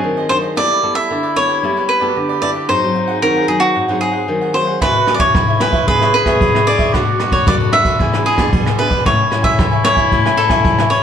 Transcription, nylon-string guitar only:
Already playing: F#3 C4 D4
0.04 D#3
0.29 F#3 C4 D4
0.57 G3 B3 E4 A4
0.83 B3 E4 A4
1.10 D3
1.36 B3 E4 A4
1.63 G3 B3 E4 A4
2.01 B3 E4 A4
2.16 D3
2.42 B3 E4 A4
2.69 G#2 F#3 C4 D#4
2.83 F#3 C4 D#4
3.22 D#3 F#3 C4 D#4
3.48 F#3 C4 D#4
3.75 G#2
3.89 F#3 C4 D#4
4.28 D#3 F#3 C4 D#4
4.54 F#3 C4 D#4
4.81 C#3 B3 E4 G#4
5.07 B3 E4 G#4
5.34 G#2
5.60 B3 E4 G#4
5.88 C#3 B3 E4 G#4
6.25 B3 E4 G#4
6.40 G#2
6.66 B3 E4 G#4
6.94 B2 A3 D4 F#4
7.19 A3 D4 F#4
7.46 F#2
7.72 A3 D4 F#4
7.99 E3 B3 D4 G#4
8.37 B3 D4 G#4
8.53 B2
8.78 B3 D4 G#4
9.06 A2 G#3 C#4 E4
9.31 G#3 C#4 E4
9.58 E3
9.84 G#3 C#4 E4
10.11 A2 G#3 C#4 E4
10.50 C#4 E4
10.65 E3
10.91 G#3 C#4 E4

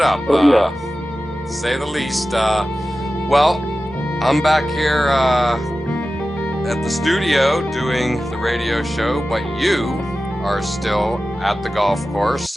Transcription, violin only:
Already playing: A#4
1.97 A4
3.95 A#4
5.87 A#3
6.03 D#4
6.19 G4
6.37 A#4
6.52 G4
6.70 D#4
6.86 A#3
7.03 D#4
7.18 G4
7.32 A#4
7.51 G4
7.68 D#4
7.84 A#3
7.99 D4
8.18 F4
8.34 A#4
8.49 F4
8.67 D4
8.81 A#3
8.99 D4
9.16 F4
9.32 A#4
9.46 F4
9.65 D4
9.81 C4
9.99 F4
10.16 G4
10.31 A4
10.48 G4
10.64 F4
10.83 C4
10.99 F4
11.17 G4
11.33 A4
11.52 G4
11.68 F4
11.85 A#3
12.05 D4
12.22 F4
12.41 A#4

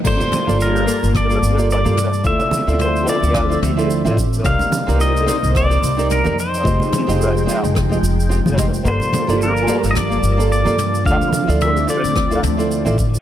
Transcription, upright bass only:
0.05 G1
0.48 G1
1.03 G1
1.43 G1
1.85 G2
2.25 D2
2.68 D2
3.23 D2
3.62 D2
4.06 A1
4.45 C2
4.88 C2
5.43 C2
5.82 C2
6.26 F2
6.65 F1
7.08 F1
7.64 F1
8.03 F1
8.46 F1
8.85 G1
9.29 G1
9.83 G1
10.23 G1
10.66 G2
11.06 D2
11.49 D2
12.04 D2
12.43 D2
12.86 A1

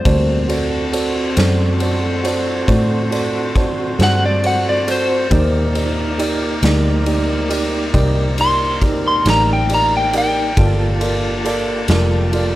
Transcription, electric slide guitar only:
Already playing: C5
4.03 F#5
4.26 D5
4.46 F#5
4.69 D5
4.91 C5
8.41 C6
9.08 C6
9.30 A#5
9.53 G5
9.74 A#5
9.97 G5
10.18 G5

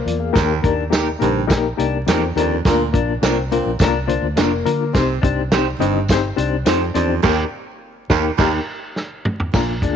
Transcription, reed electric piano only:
0.05 F4 D5
0.20 G#4 F5
0.33 A#3 D#4 G4 A#4
0.63 A#3 D#4 G4 A#4
0.90 A#3 D#4 G4 A#4
1.19 A#3 D#4 G4 A#4
1.48 A#3 D#4 G4 A#4
1.77 A#3 D#4 G4 A#4
2.06 A#3 D#4 G4 A#4
2.36 A#3 D#4 G4 A#4
2.65 A#3 D4 F4 A#4
2.93 A#3 D4 F4 A#4
3.22 A#3 D4 F4 A#4
3.52 A#3 D4 F4 A#4
3.81 A#3 D4 F4 A#4
4.08 A#3 D4 F4 C5
4.36 A#3 D4 F4 A#4
4.65 A#3 D4 F4 A#4
4.93 C4 D#4 G4 C5
5.23 C4 D#4 G4 C5
5.52 C4 D#4 G4 C5
5.80 C4 D#4 G4 D#5
6.10 C4 D#4 G4 C5
6.36 C4 D#4 G4 C5
6.66 C4 D#4 G4 C5
6.95 C4 D#4 G4 C5
7.24 A#3 D#4 G4 A#4
8.10 A#3 D#4 G4 A#4
8.39 A#3 D#4 G4 A#4
9.55 A#3 D4 F4 A#4
9.83 A#3 D4 F4 G#4

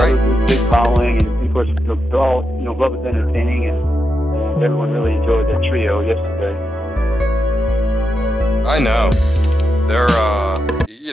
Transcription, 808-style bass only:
0.00 A1
0.72 A1
0.96 A1
1.20 A1
1.44 D2
1.68 D2
3.12 D2
3.36 D2
3.84 D2
4.56 D3
5.04 D2
5.28 A1
5.52 E2
6.96 A1
7.20 A1
7.68 A1
8.40 A1
8.76 G1
8.88 A1
9.12 D2
9.36 D2
10.80 D2

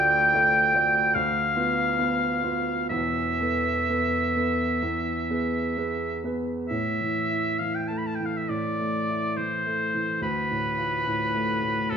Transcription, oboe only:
Already playing: G5
1.15 F5
2.89 E5
6.69 E5
7.59 F5
7.75 G5
7.88 A5
7.97 B5
8.06 A5
8.15 G5
8.25 F5
8.37 E5
8.49 D5
9.36 C5
10.22 B4
11.90 A4

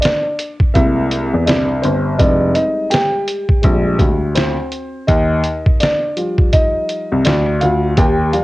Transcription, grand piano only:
0.76 C2
1.34 E2
1.48 C2
1.84 G1
2.19 F1
3.64 A#1
3.99 D2
5.09 D#2
7.12 C2
7.26 D2
7.63 D2
7.98 D#2

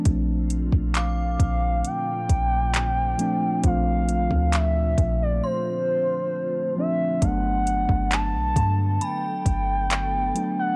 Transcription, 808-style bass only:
0.06 A#1
0.73 A#1
1.40 A#1
2.30 A#1
3.64 A#1
4.31 D2
4.98 A#1
7.22 G1
7.89 G1
8.34 B1
8.56 G2
9.46 G1

